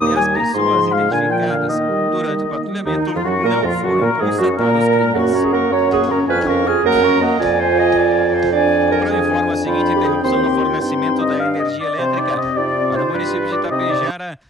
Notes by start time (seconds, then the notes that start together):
Already playing: D#2 A#3 D#6
0.00 D#4
0.16 G3 G4 G#5
0.35 A#3 D#4 A#5
0.54 G#2 G#3 F4 C6
0.74 F3 G#4
0.92 G#3 F4 F5
1.11 A#2 D3 D4 G#5
1.30 F3 F4 G5
1.50 D3 D4 F5
1.69 D#3 A#3 D#4 D#5
1.89 G3 G4
2.08 A#3 D#4
2.28 G3 G4
2.48 A#3 D#4
2.67 G3 G4
2.85 D#2 D#3 D#4
3.14 F2 F3 F4
3.24 F#2 F#3 F#4
3.43 A#2 A#3 A#4
3.63 F2 F3 F4
3.82 F#2 F#3 F#4
4.01 A#2 A#3 A#4
4.21 G#2 G#3 G#4
4.38 F#2 F#3 F#4
4.57 A#2 A#3 A#4
5.14 F#2 A#3 F#4 F#5 C#6
5.33 C#4 C#5 A#5
5.44 G#4
5.53 A#3 A#4 F#5 C#6
5.71 F#2 C#4 C#5 A#5
5.91 A#3 G#4 F#5 C#6
6.09 C#4 A#4 C#5 A#5
6.28 F2 F4 B4 G#5 F6
6.47 C#4 A#4 F5 C#6
6.65 F4 G#4 G#5 F6
6.84 F#2 A#3 A#4 F#5 A#5
7.03 C#4 A#5 C#6
7.21 A#3 D#5 F#5 A#5
7.40 F2 F4 D5 G#5
7.59 C5
7.79 D#5
7.97 D5
8.34 C5
8.52 D4 D5 G#5
8.92 A#4
9.10 D4 G#4 G#5
9.66 F2 D4 F4 G5 B5
9.96 G4
10.05 G#4
10.22 D#2 C4 C5 G5 C6
10.43 G4
10.63 F4
10.80 G2 C4 D#4 G5 C6
11.21 D#5
11.39 D4 F5
11.59 D#5
11.80 D5
11.99 C3 C4 G4 C5
12.18 D#4 D5
12.38 C4 D#5
12.56 C3 D#4 F4 D5
12.77 C4
12.95 D#4 C5
13.14 G2 G4 B4
13.36 F4
13.52 G4 D5
13.71 C3 C4 D#4 D#5
13.89 D#4 D5